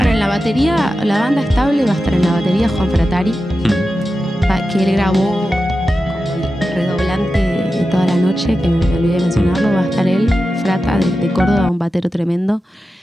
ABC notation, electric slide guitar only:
X:1
M:4/4
L:1/8
Q:1/4=82
K:Db
V:1 name="Electric slide guitar"
f3 e2 z3 | z2 d2 f3 g | =e2 _e ^c =e3 z | z2 d2 f3 g |]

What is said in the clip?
estar en la batería, la banda estable va a estar en la batería Juan Fratari, Hmm. va- que él grabó como el redoblante de, de toda la noche, que me, me olvidé de mencionarlo, va a estar él, Frata, de, de Córdoba, un batero tremendo.